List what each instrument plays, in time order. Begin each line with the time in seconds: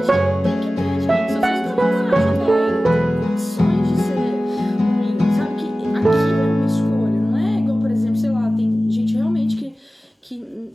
Already playing: steel-string acoustic guitar A3 B3 A4, steel pan B4
0.09 steel-string acoustic guitar F#2 C#3 F#3 A3 C#4, steel pan C#5
0.13 steel-string acoustic guitar G#4
0.44 steel-string acoustic guitar F#3 A3 C#4 G#4
0.76 steel-string acoustic guitar F#2 C#3 F#3 A3 C#4 G#4
1.09 steel-string acoustic guitar F#3 A3 C#4 G#4, steel pan E5
1.28 steel-string acoustic guitar F#3 A3 C#4 G#4
1.43 steel pan F#5
1.62 steel-string acoustic guitar F#3 A3 C#4 G#4
1.78 steel-string acoustic guitar F#3 A3 C#4 G#4, steel pan B4
2.12 steel-string acoustic guitar F#2 C#3 F#3 A3 G#4, steel pan C#5
2.17 steel-string acoustic guitar C#4
2.32 steel-string acoustic guitar F#3 A3 C#4 G#4
2.48 steel pan A4
2.67 steel-string acoustic guitar F#3 A3 C#4 G#4
2.85 steel-string acoustic guitar E2 B2 F#3 G#3 B3 G#4, steel pan B4
3.22 steel-string acoustic guitar F#3 G#3 B3 G#4
3.58 steel-string acoustic guitar E2 B2 F#3 G#3 B3 G#4
3.97 steel-string acoustic guitar F#3 G#3 B3 G#4
4.16 steel-string acoustic guitar F#3 G#3 B3 G#4
4.57 steel-string acoustic guitar F#3 G#3 B3 G#4
4.78 steel-string acoustic guitar F#3 G#3 B3 G#4
5.19 steel-string acoustic guitar E2 B2 F#3 G#3 B3 G#4
5.40 steel-string acoustic guitar F#3 G#3 B3 G#4
5.84 steel-string acoustic guitar F#3 G#3 B3 G#4
6.02 steel-string acoustic guitar A2, steel pan A4
6.06 steel-string acoustic guitar E3 A3
6.13 steel-string acoustic guitar C#4 A4